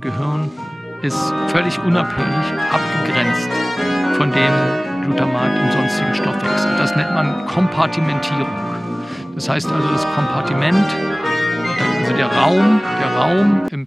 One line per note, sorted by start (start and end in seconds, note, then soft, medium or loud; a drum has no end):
0.00 0.48 D#2 soft
0.00 0.57 D#3 medium
0.00 0.26 G4 medium
0.04 concert bass drum medium
0.04 snare soft
0.30 0.40 D#4 soft
0.30 0.40 G4 soft
0.30 0.42 G#4 soft
0.30 0.40 A#4 soft
0.30 0.40 D#5 soft
0.57 1.01 A#1 medium
0.57 0.94 A#4 soft
0.57 concert bass drum medium
0.57 snare soft
0.83 0.92 D#4 soft
0.83 0.92 G4 soft
0.83 0.92 A#4 soft
0.83 0.93 D#5 soft
0.98 1.04 C5 soft
1.09 1.55 D#2 medium
1.09 1.86 D#3 loud
1.09 1.87 G3 loud
1.09 1.59 C4 medium
1.09 1.86 D#4 loud
1.09 1.86 D#6 medium
1.09 concert bass drum medium
1.09 snare medium
1.09 crash medium
1.36 1.46 G3 medium
1.36 1.46 A#3 medium
1.36 1.46 D#4 medium
1.36 snare medium
1.63 2.08 A#1 medium
1.63 1.90 A#3 medium
1.63 concert bass drum medium
1.63 snare medium
1.90 2.02 F3 medium
1.90 1.99 G3 medium
1.90 2.15 G#3 medium
1.90 1.99 A#3 medium
1.90 2.02 C4 medium
1.90 2.00 D#4 medium
1.90 2.17 F4 loud
1.90 1.96 F6 medium
1.90 snare medium
2.04 snare medium
2.16 2.61 D#2 loud
2.16 2.54 G3 loud
2.16 2.66 A#3 loud
2.16 2.57 A#3 loud
2.16 2.57 G4 loud
2.16 2.54 G6 medium
2.16 concert bass drum medium
2.16 snare medium
2.31 snare medium
2.43 2.53 G3 medium
2.43 2.53 A#3 medium
2.43 2.53 D#4 medium
2.43 snare medium
2.57 2.63 G#3 loud
2.57 2.69 C4 medium
2.57 2.70 G#4 loud
2.57 2.72 G#6 loud
2.70 3.15 A#1 medium
2.70 3.20 G3 medium
2.70 3.07 A#3 loud
2.70 3.07 D#4 loud
2.70 3.07 A#4 loud
2.70 3.12 A#6 loud
2.70 concert bass drum medium
2.70 snare medium
2.96 3.06 G3 medium
2.96 3.07 A#3 medium
2.96 3.07 D#4 medium
2.96 snare medium
3.10 3.16 C4 loud
3.10 3.22 D#4 medium
3.10 3.24 C5 loud
3.10 3.22 C7 loud
3.10 snare medium
3.22 3.68 B1 loud
3.22 3.77 F#3 medium
3.22 3.48 B3 loud
3.22 3.35 D#4 loud
3.22 3.50 B4 loud
3.22 3.51 B6 medium
3.22 concert bass drum medium
3.22 snare medium
3.22 crash soft
3.49 3.60 F#3 medium
3.49 3.62 A#3 loud
3.49 3.60 B3 medium
3.49 3.61 C#4 medium
3.49 3.60 D#4 medium
3.49 3.75 A#4 loud
3.49 3.76 A#6 loud
3.49 snare medium
3.76 4.21 F#2 loud
3.76 4.02 G#3 loud
3.76 4.01 B3 loud
3.76 4.30 B3 medium
3.76 4.02 G#4 loud
3.76 3.82 G#6 loud
3.76 concert bass drum medium
3.76 snare medium
4.03 4.16 F#3 loud
4.03 4.14 F#3 medium
4.03 4.15 A#3 loud
4.03 4.14 B3 medium
4.03 4.13 D#4 medium
4.03 4.29 F#4 loud
4.03 4.28 F#6 loud
4.03 snare medium
4.17 snare medium
4.30 4.70 B1 loud
4.30 5.06 F#3 loud
4.30 5.06 B3 loud
4.30 4.80 D#4 loud
4.30 5.06 F#4 loud
4.30 5.06 F#6 loud
4.30 concert bass drum medium
4.30 snare medium
4.44 snare medium
4.57 4.67 F#3 medium
4.57 4.67 B3 medium
4.57 4.67 D#4 medium
4.57 snare medium
4.83 5.28 F#2 loud
4.83 4.95 C#4 loud
4.83 concert bass drum medium
4.83 snare medium
5.09 5.19 F#3 loud
5.09 5.19 B3 medium
5.09 5.19 D#4 medium
5.09 5.35 D#4 loud
5.09 snare medium
5.23 snare medium
5.36 5.81 G#1 loud
5.36 6.13 G#3 loud
5.36 6.13 B3 loud
5.36 5.86 B3 loud
5.36 6.13 G#4 loud
5.36 6.13 G#6 loud
5.36 concert bass drum medium
5.36 snare medium
5.36 crash soft
5.63 5.73 F3 medium
5.63 5.73 B3 medium
5.63 5.73 D#4 medium
5.63 snare medium
5.90 6.34 G#1 loud
5.90 6.03 C4 loud
5.90 concert bass drum medium
5.90 snare medium
6.16 6.26 F3 medium
6.16 6.41 G3 loud
6.16 6.41 B3 loud
6.16 6.26 B3 medium
6.16 6.29 B3 loud
6.16 6.26 D#4 medium
6.16 6.28 G4 loud
6.16 6.23 G6 loud
6.16 snare medium
6.30 snare medium
6.43 6.88 G#1 loud
6.43 7.25 F3 loud
6.43 7.20 G#3 loud
6.43 6.68 D#4 loud
6.43 7.19 F4 loud
6.43 7.25 F6 loud
6.43 concert bass drum medium
6.43 snare medium
6.56 snare medium
6.69 6.79 F3 medium
6.69 6.79 B3 medium
6.69 6.96 D4 loud
6.69 6.79 D#4 medium
6.69 snare medium
6.96 7.41 G#1 medium
6.96 7.24 C4 medium
6.96 concert bass drum medium
6.96 snare medium
7.23 7.49 D#3 loud
7.23 7.33 F3 medium
7.23 7.35 G3 medium
7.23 7.48 B3 medium
7.23 7.33 B3 medium
7.23 7.35 D#4 medium
7.23 7.33 D#4 medium
7.23 7.50 D#6 medium
7.23 snare medium
7.37 snare medium
7.49 7.94 A#1 medium
7.49 9.33 D3 medium
7.49 9.33 F3 medium
7.49 9.36 A#3 medium
7.49 9.33 D4 loud
7.49 9.33 D6 medium
7.49 concert bass drum medium
7.49 snare medium
7.49 crash soft
7.77 7.87 F3 medium
7.77 7.87 A#3 medium
7.77 7.87 D4 medium
7.77 snare medium
8.03 8.48 F2 medium
8.03 concert bass drum medium
8.03 snare medium
8.30 8.40 F3 medium
8.30 8.40 A#3 medium
8.30 8.40 D4 medium
8.30 snare medium
8.43 snare medium
8.56 9.01 A#1 medium
8.56 concert bass drum medium
8.56 snare medium
8.84 8.93 F3 medium
8.84 8.93 A#3 medium
8.84 8.93 D4 medium
9.10 9.54 F2 medium
9.10 concert bass drum medium
9.10 snare medium
9.37 9.47 F3 medium
9.37 9.47 A#3 medium
9.37 9.47 D4 medium
9.62 10.08 D#2 loud
9.62 10.39 D#3 loud
9.62 10.13 G3 loud
9.62 10.40 G3 loud
9.62 10.39 D#4 loud
9.62 10.40 D#6 medium
9.62 concert bass drum medium
9.62 snare medium
9.62 crash medium
9.90 10.00 D#3 medium
9.90 10.00 G3 medium
9.90 10.00 A#3 medium
9.90 snare medium
10.17 10.61 A#1 medium
10.17 10.44 C4 medium
10.17 concert bass drum medium
10.17 snare medium
10.43 10.53 D#3 medium
10.43 10.70 F3 loud
10.43 10.53 G3 medium
10.43 10.70 G#3 loud
10.43 11.77 A#3 medium
10.43 10.53 A#3 medium
10.43 10.56 F4 loud
10.43 10.49 F6 loud
10.43 snare medium
10.57 snare medium
10.69 11.15 D#2 loud
10.69 11.08 G3 loud
10.69 11.10 A#3 loud
10.69 11.08 G4 loud
10.69 11.07 G6 medium
10.69 concert bass drum medium
10.69 snare medium
10.84 snare medium
10.97 11.06 D#3 medium
10.97 11.06 G3 medium
10.97 11.06 A#3 medium
10.97 snare medium
11.08 11.15 G#3 medium
11.08 11.16 C4 medium
11.08 11.16 G#6 loud
11.13 11.25 G#4 loud
11.22 11.68 A#1 loud
11.22 11.64 A#3 loud
11.22 11.60 D#4 loud
11.22 11.61 A#4 loud
11.22 11.61 A#6 loud
11.22 concert bass drum medium
11.22 snare medium
11.51 11.61 D#3 medium
11.51 11.60 G3 medium
11.51 11.60 A#3 medium
11.51 snare medium
11.62 11.75 C4 loud
11.62 11.75 D#4 loud
11.62 11.71 C5 loud
11.62 11.78 C7 loud
11.62 snare medium
11.75 12.21 B1 loud
11.75 12.26 G#3 medium
11.75 11.88 B3 loud
11.75 11.89 D#4 loud
11.75 12.02 B4 loud
11.75 12.03 B6 medium
11.75 concert bass drum loud
11.75 snare medium
11.75 crash soft
12.02 12.14 D#3 medium
12.02 12.14 F#3 medium
12.02 12.15 A#3 loud
12.02 12.14 B3 medium
12.02 12.28 C#4 medium
12.02 12.29 A#4 loud
12.02 12.10 A#6 loud
12.02 snare medium
12.30 12.70 F#2 loud
12.30 13.37 F#3 loud
12.30 12.55 G#3 loud
12.30 12.42 B3 loud
12.30 12.56 G#4 loud
12.30 12.36 G#6 loud
12.30 concert bass drum medium
12.30 snare medium
12.56 12.67 D#3 medium
12.56 12.68 F#3 loud
12.56 12.67 F#3 medium
12.56 12.81 A#3 loud
12.56 12.67 B3 medium
12.56 12.82 F#4 loud
12.56 12.63 F#6 loud
12.56 snare medium
12.70 snare medium
12.83 13.28 B1 loud
12.83 13.59 F#3 loud
12.83 13.64 B3 loud
12.83 13.60 F#4 loud
12.83 13.60 F#6 loud
12.83 concert bass drum medium
12.83 snare medium
12.97 snare medium
13.10 13.20 D#3 medium
13.10 13.20 F#3 medium
13.10 13.20 B3 medium
13.10 snare medium
13.36 13.68 F#2 loud
13.36 13.68 D#3 loud
13.36 concert bass drum medium
13.36 snare medium
13.64 13.68 D#3 medium
13.64 13.68 F#3 medium
13.64 13.68 B3 medium
13.64 snare medium